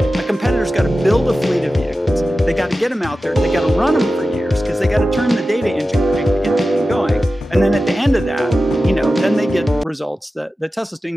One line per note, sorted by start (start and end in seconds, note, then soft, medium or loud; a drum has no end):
0.00 0.42 D#4 medium
0.00 0.47 C5 loud
0.00 kick medium
0.00 snare soft
0.00 high conga medium
0.00 shaker soft
0.13 snare loud
0.13 hi-hat pedal soft
0.13 ride medium
0.13 shaker medium
0.33 shaker soft
0.43 0.74 C#2 medium
0.43 2.34 F4 medium
0.43 2.36 G#4 medium
0.43 kick medium
0.43 ride medium
0.43 low conga medium
0.43 shaker soft
0.64 shaker soft
0.78 1.90 D2 loud
0.78 1.71 C3 medium
0.78 1.71 F3 medium
0.78 1.71 G#3 medium
0.78 kick loud
0.78 ride medium
0.78 shaker medium
0.98 snare soft
0.98 shaker soft
1.11 kick medium
1.11 snare soft
1.11 ride medium
1.11 low conga medium
1.11 shaker soft
1.29 snare soft
1.29 ride soft
1.29 shaker soft
1.42 snare loud
1.42 hi-hat pedal soft
1.42 ride medium
1.42 shaker medium
1.61 shaker soft
1.75 kick medium
1.75 ride medium
1.75 low conga medium
1.75 shaker soft
1.93 2.05 F2 medium
1.93 ride soft
1.93 shaker soft
2.06 2.35 G2 medium
2.06 2.52 D#3 medium
2.06 2.52 F3 soft
2.06 2.52 B3 medium
2.06 kick medium
2.06 ride soft
2.06 shaker medium
2.26 shaker soft
2.39 2.67 G2 medium
2.39 kick medium
2.39 ride medium
2.39 shaker soft
2.57 snare soft
2.57 ride soft
2.57 high conga medium
2.57 shaker soft
2.71 snare loud
2.71 hi-hat pedal soft
2.71 ride medium
2.71 shaker medium
2.91 shaker soft
3.03 ride medium
3.03 low conga medium
3.03 shaker soft
3.22 3.34 E2 medium
3.22 ride soft
3.22 shaker soft
3.34 4.47 F2 loud
3.34 3.73 C4 medium
3.34 3.73 D#4 medium
3.34 3.74 G4 medium
3.34 3.74 G#4 medium
3.34 kick loud
3.34 crash medium
3.34 ride medium
3.34 shaker medium
3.56 snare soft
3.56 high conga medium
3.56 shaker soft
3.68 kick medium
3.68 snare soft
3.68 shaker soft
3.86 4.70 C4 medium
3.86 4.71 D#4 medium
3.86 4.71 G4 medium
3.86 3.93 G#4 medium
3.86 ride medium
3.86 shaker soft
3.95 4.75 A#4 loud
4.00 snare loud
4.00 hi-hat pedal medium
4.00 ride medium
4.00 shaker medium
4.19 shaker soft
4.33 low conga medium
4.33 shaker medium
4.51 5.26 G#2 medium
4.51 kick loud
4.51 ride medium
4.51 shaker soft
4.65 ride medium
4.65 shaker medium
4.84 kick medium
4.84 high conga medium
4.84 shaker soft
4.96 5.72 C4 medium
4.96 5.72 D#4 medium
4.96 5.72 G4 medium
4.96 5.73 G#4 medium
4.96 kick medium
4.96 shaker soft
5.15 snare soft
5.15 ride medium
5.15 high conga medium
5.15 shaker soft
5.29 snare loud
5.29 hi-hat pedal soft
5.29 ride medium
5.29 shaker medium
5.48 shaker soft
5.62 5.90 F#2 medium
5.62 low conga medium
5.62 shaker soft
5.79 ride medium
5.79 shaker medium
5.93 7.05 G2 loud
5.93 6.31 B3 medium
5.93 6.31 D4 medium
5.93 6.32 F4 medium
5.93 6.32 G4 medium
5.93 kick loud
5.93 ride medium
5.93 shaker medium
6.13 snare soft
6.13 high conga medium
6.13 shaker soft
6.26 kick medium
6.26 snare soft
6.26 shaker soft
6.44 6.50 G#3 medium
6.44 7.29 D4 medium
6.44 7.29 F4 medium
6.44 7.30 G4 medium
6.44 ride medium
6.44 shaker soft
6.50 7.31 B3 medium
6.57 snare loud
6.57 hi-hat pedal medium
6.57 ride medium
6.57 shaker medium
6.76 shaker soft
6.90 low conga medium
6.90 shaker soft
7.09 7.21 G#2 medium
7.09 kick medium
7.09 ride medium
7.09 shaker soft
7.23 kick medium
7.23 ride medium
7.23 shaker medium
7.41 high conga medium
7.41 shaker soft
7.54 7.83 G2 medium
7.54 7.87 B3 medium
7.54 7.88 D4 medium
7.54 7.88 F4 medium
7.54 7.64 F#4 medium
7.54 kick medium
7.54 shaker soft
7.63 7.92 G4 medium
7.73 snare soft
7.73 ride medium
7.73 high conga medium
7.73 shaker soft
7.87 snare loud
7.87 hi-hat pedal soft
7.87 ride medium
7.87 shaker medium
8.06 8.19 D4 medium
8.06 8.19 B4 medium
8.06 kick loud
8.06 shaker soft
8.19 8.38 B3 medium
8.19 8.38 G4 medium
8.19 low conga medium
8.19 shaker soft
8.37 8.51 B2 medium
8.37 8.69 F4 medium
8.37 ride medium
8.37 shaker soft
8.50 9.63 C3 medium
8.50 8.88 A#3 medium
8.50 8.89 D4 medium
8.50 8.89 D#4 medium
8.50 8.90 G4 medium
8.50 kick medium
8.50 ride medium
8.50 shaker medium
8.71 snare soft
8.71 high conga medium
8.71 shaker soft
8.84 kick medium
8.84 snare soft
8.84 shaker soft
9.02 9.84 A#3 medium
9.02 9.84 D4 medium
9.02 9.84 D#4 medium
9.02 9.84 A#4 medium
9.02 ride soft
9.02 shaker soft
9.15 snare loud
9.15 hi-hat pedal medium
9.15 ride medium
9.15 shaker medium
9.34 shaker soft
9.49 low conga medium
9.49 shaker soft
9.67 9.84 D3 medium
9.67 kick loud
9.67 ride medium
9.67 shaker soft